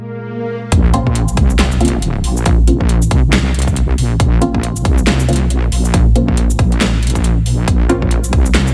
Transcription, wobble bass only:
0.72 A#1
1.37 C2
2.24 A#1
3.11 C2
3.98 A#1
4.20 A#1
4.85 C2
5.45 B1
5.72 A#1
6.59 A#1
7.68 A#1
8.33 C2

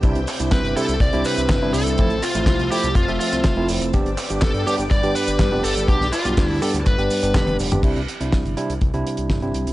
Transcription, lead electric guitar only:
0.52 B4
0.77 A4
1.01 D5
1.25 B4
1.74 A4
2.23 F4
2.47 F4
2.71 G4
2.96 F4
3.20 F4
4.42 A4
4.67 G4
4.91 D5
5.15 B4
5.64 A4
5.89 G4
6.13 F4
6.47 E4
6.62 A4
6.87 B4

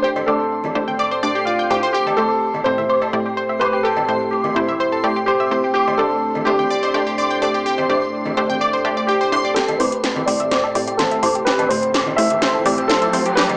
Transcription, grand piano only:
0.02 C5
0.26 A4
1.45 F4
1.93 G4
2.17 A4
2.64 C5
3.60 B4
3.83 A4
4.31 G4
4.55 E4
5.26 G4
5.74 G4
5.98 A4
6.45 G4
9.07 G4
9.54 A4
9.78 B4
10.26 D5
10.97 A4
11.45 B4
11.69 C5
12.16 E5
12.88 A4
13.35 B4

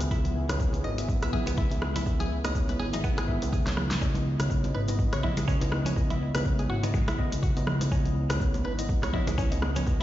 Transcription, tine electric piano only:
0.11 B3 G#4 E5
0.49 B3 G#4 C#5
0.98 B3 G#4 E5
1.33 B3 G#4 E5
1.71 B3 G#4 E5
2.06 B3 G#4 E5
2.44 B3 G#4 C#5
2.93 B3 G#4 E5
3.28 B3 G#4 E5
3.66 B3 G#4 C#5
4.01 B3 E4 D#5
4.40 B3 E4 C#5
4.88 B3 E4 D#5
5.23 B3 E4 D#5
5.61 B3 E4 D#5
5.96 B3 E4 D#5
6.35 B3 E4 C#5
6.83 B3 E4 D#5
7.18 B3 E4 D#5
7.57 B3 E4 D#5
7.92 B3 E4 D#5
8.30 B3 E4 C#5
8.79 B3 E4 D#5
9.14 B3 E4 D#5
9.52 B3 E4 D#5
9.87 B3 E4 D#5

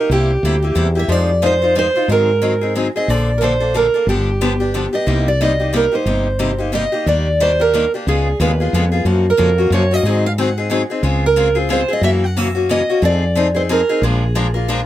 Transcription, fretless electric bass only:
0.09 C2
0.43 D2
0.76 E2
1.08 F2
2.08 G#2
3.08 A#1
4.07 G1
5.07 C2
6.05 G1
7.06 D#2
8.07 C#2
8.40 D#2
8.73 F2
9.05 F#2
9.39 F2
9.70 F#2
10.03 G#2
11.03 C#2
12.01 F#2
13.02 F2
14.02 A#1

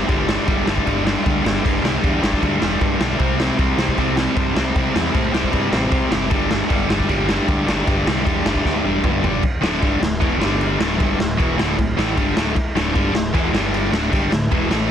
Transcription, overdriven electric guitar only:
0.07 G2 D3 G3
0.27 G2 D3 G3
0.47 G2 D3 G3
0.66 G2 D3 G3
0.85 G2 D3 G3
1.04 G2 D3 G3
1.24 G2 D3 G3
1.43 G2 D3 G3
1.64 G2 D3 G3
1.83 G2 D3 G3
2.03 G2 D3 G3
2.22 G2 D3 G3
2.41 G2 D3 G3
2.60 G2 D3 G3
2.80 G2 D3 G3
3.00 G2 D3 G3
3.19 C3 G3 C4
3.39 C3 G3 C4
3.59 C3 G3 C4
3.79 C3 G3 C4
3.98 C3 G3 C4
4.16 C3 G3 C4
4.36 C3 G3 C4
4.55 C3 G3 C4
4.75 C3 G3 C4
4.94 C3 G3 C4
5.13 C3 G3 C4
5.32 C3 G3 C4
5.51 C3 G3 C4
5.71 C3 G3 C4
5.90 C3 G3 C4
6.10 C3 G3 C4
6.30 G2 D3 G3
6.49 G2 D3 G3
6.69 G2 D3 G3
6.88 G2 D3 G3
7.09 G2 D3 G3
7.28 G2 D3 G3
7.47 G2 D3 G3
7.68 G2 D3 G3
7.87 G2 D3 G3
8.07 G2 D3 G3
8.26 G2 D3 G3
8.45 G2 D3 G3
8.65 G2 D3 G3
8.84 G2 D3 G3
9.05 G2 D3 G3
9.23 G2 D3 G3
9.61 D2 A2 D3
9.81 G2 D3 G3
10.01 D2 A2
10.21 E2 B2 E3
10.39 G2 D3 G3
10.80 D2 A2 D3
10.98 G2 D3 G3
11.19 D2 A2
11.37 E2 B2 E3
11.57 D2 A2 D3
11.77 D2 A2
11.96 A2 E3 A3
12.16 G2 D3 G3
12.36 D2 A2 D3
12.75 D2 A2 D3
12.94 G2 D3 G3
13.13 D2 A2
13.33 E2 B2 E3
13.53 G2 D3 G3
13.92 D2 A2 D3
14.12 G2 D3 G3
14.31 D2 A2
14.51 E2 B2 E3
14.70 A2 E3 A3

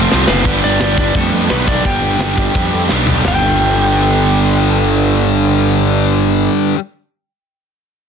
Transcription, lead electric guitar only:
0.28 B3 B4
0.64 D4 D5
0.99 D4 D5
1.16 A3 A4
1.50 B3 B4
1.67 D4 D5
1.85 G4 G5
3.28 G5

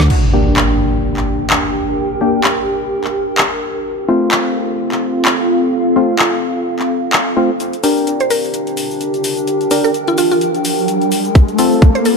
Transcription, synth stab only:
0.33 A#3 D4 G4
2.21 A#3 D4 G4
4.08 A3 C4 F4
5.96 A3 C4 F4
7.37 A3 C4 F4
7.83 D4 G4 A#4
9.71 D4 G4 A#4
11.59 C4 F4 A4

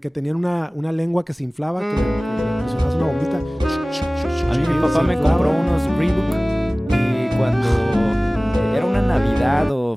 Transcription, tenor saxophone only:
1.79 G#3
2.21 A3
2.61 B3
3.03 C#4
3.64 D#4
3.84 C#4
4.25 F4
4.66 D#4
5.07 B3
5.48 C#4
5.90 D4
6.31 E4
6.92 F4
7.12 E4
7.53 G4
7.94 F4
8.36 A3
8.76 B3
9.17 C#4
9.59 D4

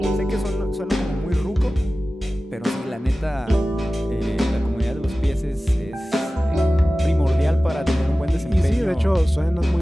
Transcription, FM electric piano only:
0.00 G3 D4 F#4
0.05 A4 B4
3.47 A3 E4 G4
3.52 B4 D5
5.93 G5
6.12 E5
6.36 B4
6.52 E3 D4 F#4
6.57 C#5 E5

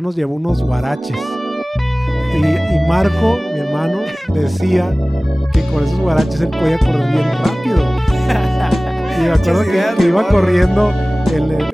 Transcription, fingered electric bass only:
0.49 B1
1.75 B1
2.38 F#2
2.70 D2
3.01 E2
4.28 F#2
4.91 C#2
5.22 C#2
5.55 B1
6.81 B2
7.77 B1
8.08 B1
9.35 F#2
10.30 F#2
10.62 B1

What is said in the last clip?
nos llevó unos guaraches. Y, y Marco, mi hermano, decía que con esos guaraches él podía correr bien rápido. y me acuerdo que, iba morro. corriendo en el,